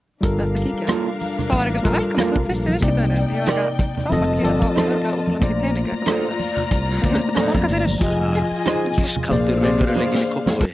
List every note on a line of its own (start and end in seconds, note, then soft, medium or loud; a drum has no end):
0.21 0.64 G1 medium
0.21 1.01 G3 medium
0.21 2.78 D4 medium
0.21 1.02 F4 medium
0.21 1.03 A4 medium
0.21 2.78 A#4 medium
0.21 2.78 F5 medium
0.21 kick medium
0.21 closed hi-hat medium
0.25 1.03 A#4 medium
0.56 closed hi-hat medium
0.56 muted conga soft
0.73 muted fingered electric bass stroke soft
0.87 1.07 A#3 medium
0.87 1.08 F4 medium
0.87 1.08 A4 medium
0.87 cross-stick medium
0.87 closed hi-hat medium
0.87 high conga medium
1.20 open hi-hat soft
1.20 muted conga soft
1.39 cross-stick soft
1.39 low conga medium
1.52 1.79 A1 medium
1.52 kick medium
1.52 closed hi-hat medium
1.83 2.00 A#1 medium
1.83 2.43 G3 medium
1.83 2.44 F4 medium
1.83 2.44 A4 medium
1.83 2.45 A#4 medium
1.83 kick medium
1.83 closed hi-hat medium
1.83 muted conga soft
2.17 2.37 A#3 medium
2.17 2.37 F4 medium
2.17 2.37 A4 medium
2.17 cross-stick loud
2.17 closed hi-hat medium
2.17 high conga medium
2.36 2.48 C2 medium
2.36 kick medium
2.50 2.76 A#1 medium
2.50 open hi-hat soft
2.68 high conga medium
2.80 3.23 C2 medium
2.80 3.60 C3 medium
2.80 3.61 A#3 medium
2.80 3.61 D#4 medium
2.80 4.09 D#4 medium
2.80 4.09 D5 medium
2.80 3.62 D5 medium
2.80 4.09 G5 medium
2.80 kick medium
2.80 closed hi-hat medium
3.16 closed hi-hat medium
3.16 muted conga soft
3.32 muted fingered electric bass stroke soft
3.46 3.66 D#4 medium
3.46 3.67 A#4 medium
3.46 3.67 D5 medium
3.46 cross-stick medium
3.46 closed hi-hat medium
3.46 high conga medium
3.79 kick medium
3.79 closed hi-hat medium
3.79 muted conga medium
3.97 cross-stick soft
3.97 low conga medium
4.09 4.38 F1 medium
4.09 4.37 F3 medium
4.09 4.38 C4 medium
4.09 5.39 F4 medium
4.09 4.38 A4 medium
4.09 5.39 D#5 medium
4.09 4.39 D#5 medium
4.09 5.39 A5 medium
4.09 closed hi-hat medium
4.09 low conga medium
4.42 4.59 G1 medium
4.42 5.02 F3 medium
4.42 5.03 C4 medium
4.42 5.04 A4 medium
4.42 5.04 D5 medium
4.42 closed hi-hat medium
4.42 muted conga soft
4.62 kick medium
4.76 4.96 D#4 medium
4.76 4.96 A4 medium
4.76 4.96 C5 medium
4.76 cross-stick medium
4.76 closed hi-hat medium
4.76 high conga medium
5.09 closed hi-hat medium
5.27 high conga medium
5.39 5.83 A#1 medium
5.39 6.20 A3 medium
5.39 6.20 A#3 medium
5.39 7.97 F4 medium
5.39 6.21 C5 medium
5.39 7.97 D5 medium
5.39 6.22 D5 medium
5.39 7.97 A#5 medium
5.39 kick medium
5.39 closed hi-hat medium
5.75 closed hi-hat medium
5.92 muted fingered electric bass stroke soft
6.06 6.26 D4 medium
6.06 6.26 A4 medium
6.06 6.26 C5 medium
6.06 cross-stick medium
6.06 closed hi-hat medium
6.06 high conga medium
6.39 open hi-hat soft
6.39 muted conga medium
6.57 low conga medium
6.71 6.98 C2 medium
6.71 kick medium
6.71 closed hi-hat medium
7.02 7.18 D2 medium
7.02 7.63 A3 medium
7.02 7.62 A#3 medium
7.02 7.63 C5 medium
7.02 7.64 D5 medium
7.02 kick medium
7.02 closed hi-hat medium
7.02 muted conga soft
7.36 7.56 D4 medium
7.36 7.56 A4 medium
7.36 7.56 C5 medium
7.36 cross-stick medium
7.36 closed hi-hat medium
7.36 high conga medium
7.54 7.66 F2 medium
7.54 kick medium
7.68 7.95 G1 medium
7.68 closed hi-hat medium
7.87 high conga medium
7.99 8.42 F1 medium
7.99 8.80 F3 medium
7.99 8.81 F4 medium
7.99 9.28 F4 medium
7.99 8.09 G4 medium
7.99 9.28 D#5 medium
7.99 9.28 G#5 medium
7.99 kick medium
7.99 closed hi-hat medium
8.04 8.82 D#5 medium
8.09 8.84 G#4 medium
8.34 closed hi-hat medium
8.34 muted conga soft
8.51 muted fingered electric bass stroke soft
8.65 8.85 D#4 medium
8.65 8.86 G#4 medium
8.65 8.86 C5 medium
8.65 cross-stick medium
8.65 closed hi-hat medium
8.65 high conga medium
8.98 kick medium
8.98 closed hi-hat medium
8.98 muted conga soft
9.17 low conga medium
9.29 9.84 A#1 medium
9.29 9.56 A#3 medium
9.29 10.58 D4 medium
9.29 9.57 G#4 medium
9.29 10.58 C5 medium
9.29 9.58 C5 medium
9.29 9.58 D5 medium
9.29 10.58 F5 medium
9.29 closed hi-hat medium
9.29 low conga medium
9.61 10.22 A#3 medium
9.61 10.22 G#4 medium
9.61 10.23 C5 medium
9.61 10.24 D5 medium
9.61 closed hi-hat medium
9.61 muted conga soft
9.81 kick medium
9.95 10.15 D4 medium
9.95 10.16 G#4 medium
9.95 10.16 C5 medium
9.95 high conga medium
10.15 snare soft
10.46 snare medium
10.46 high conga medium
10.59 10.65 G1 medium
10.59 10.65 G3 medium
10.59 10.65 F4 medium
10.59 10.65 A4 medium
10.59 10.65 A5 medium
10.59 kick medium
10.59 closed hi-hat medium